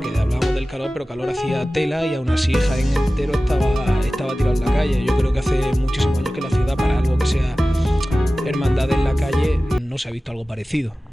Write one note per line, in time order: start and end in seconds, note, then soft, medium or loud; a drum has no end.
0.00 0.44 E3 medium
0.00 0.44 C#4 medium
0.00 0.44 D#4 medium
0.00 0.43 E4 medium
0.00 0.40 G#4 medium
0.00 0.44 G#4 medium
0.00 0.38 A#4 medium
0.00 0.40 C#5 medium
0.00 0.38 D#5 medium
0.00 0.40 C#6 medium
0.04 high agogo medium
0.15 0.35 B1 medium
0.15 mid tom medium
0.15 shaker medium
0.31 shaker medium
0.42 0.55 F#4 loud
0.42 kick loud
0.42 snare medium
0.84 0.93 E4 medium
1.22 1.35 F#4 medium
1.37 1.46 G#4 medium
1.48 1.61 G#4 medium
1.48 high tom medium
1.63 high tom medium
1.75 1.88 F#4 medium
2.01 2.14 E4 medium
2.28 2.41 D#4 medium
2.28 floor tom loud
2.43 floor tom medium
2.53 3.19 G#1 loud
2.53 3.53 F#3 medium
2.53 3.54 B3 medium
2.53 3.54 D#4 medium
2.53 3.55 G#4 medium
2.53 2.67 B4 loud
2.53 kick loud
2.53 crash medium
2.53 high agogo medium
2.53 shaker medium
2.80 shaker medium
2.95 3.06 G#4 medium
2.95 cross-stick loud
2.95 high agogo medium
2.95 shaker medium
3.07 kick medium
3.07 shaker medium
3.33 3.74 B1 medium
3.33 3.47 F#4 medium
3.33 kick loud
3.33 cross-stick loud
3.33 high agogo medium
3.33 shaker medium
3.50 3.59 F#4 medium
3.50 shaker medium
3.60 3.74 G#4 medium
3.60 kick medium
3.60 shaker medium
3.76 high agogo medium
3.86 4.07 F#1 medium
3.86 4.61 F#3 medium
3.86 4.62 B3 medium
3.86 4.62 D#4 medium
3.86 4.00 F#4 medium
3.86 3.95 F#4 medium
3.86 mid tom medium
3.86 shaker medium
3.94 4.66 G#4 medium
4.02 shaker medium
4.13 cross-stick medium
4.13 low woodblock medium
4.13 shaker medium
4.29 high agogo medium
4.39 4.60 F#1 medium
4.39 4.53 F#4 medium
4.39 mid tom medium
4.39 shaker medium
4.56 shaker medium
4.65 4.98 G#1 loud
4.65 5.66 F#3 medium
4.65 5.66 B3 medium
4.65 5.67 D#4 medium
4.65 4.74 F#4 medium
4.65 4.80 G#4 loud
4.65 kick loud
4.65 high agogo medium
4.65 shaker medium
4.74 5.70 G#4 medium
4.92 shaker medium
5.08 5.37 B1 medium
5.08 5.18 G#4 medium
5.08 cross-stick loud
5.08 high agogo medium
5.08 shaker medium
5.19 kick medium
5.19 shaker medium
5.46 5.59 F#4 medium
5.46 kick medium
5.46 high agogo medium
5.46 shaker medium
5.62 5.71 G#4 medium
5.62 shaker medium
5.73 kick loud
5.73 shaker medium
5.88 high agogo medium
5.98 6.19 D#2 medium
5.98 6.74 F#3 medium
5.98 6.74 B3 medium
5.98 6.74 D#4 medium
5.98 6.13 G#4 medium
5.98 6.75 G#4 medium
5.98 mid tom medium
5.98 shaker medium
6.15 shaker medium
6.26 cross-stick loud
6.26 low woodblock medium
6.26 shaker medium
6.41 high agogo medium
6.52 6.72 B1 medium
6.52 6.66 F#4 medium
6.52 kick loud
6.52 mid tom medium
6.52 shaker medium
6.68 shaker medium
6.78 7.44 C#2 loud
6.78 7.78 E3 medium
6.78 7.79 C#4 medium
6.78 7.79 D#4 medium
6.78 6.92 G#4 loud
6.78 7.79 G#4 medium
6.78 kick loud
6.78 high agogo medium
6.78 shaker medium
7.05 shaker soft
7.20 7.31 F#4 medium
7.20 cross-stick loud
7.20 high agogo medium
7.20 shaker medium
7.31 kick medium
7.31 shaker medium
7.58 7.99 D#2 loud
7.58 7.72 E4 medium
7.58 kick loud
7.58 cross-stick loud
7.58 high agogo medium
7.58 shaker medium
7.74 7.84 E4 medium
7.74 shaker medium
7.85 7.98 G#4 medium
7.85 kick loud
7.85 shaker medium
8.00 high agogo medium
8.10 8.32 B1 loud
8.10 8.86 E3 medium
8.10 8.86 C#4 medium
8.10 8.87 D#4 medium
8.10 8.25 F#4 medium
8.10 8.20 G4 medium
8.10 mid tom medium
8.10 shaker medium
8.19 8.90 G#4 medium
8.27 shaker medium
8.38 cross-stick medium
8.38 low woodblock medium
8.38 shaker medium
8.54 high agogo medium
8.64 8.85 B1 medium
8.64 8.78 F#4 medium
8.64 mid tom medium
8.64 shaker medium
8.80 shaker medium
8.90 9.23 C#2 loud
8.90 9.78 C#4 medium
8.90 9.78 D#4 medium
8.90 9.78 E4 medium
8.90 8.99 F#4 medium
8.90 9.05 G#4 loud
8.90 kick loud
8.90 high agogo medium
8.90 shaker medium
8.99 9.78 G#4 medium
9.17 open hi-hat soft
9.17 shaker medium
9.32 9.62 D#2 medium
9.32 9.43 G#4 medium
9.32 cross-stick loud
9.32 high agogo medium
9.32 shaker medium
9.44 kick medium
9.44 shaker medium
9.70 9.78 F#4 medium
9.70 kick medium
9.70 high agogo medium
9.70 shaker medium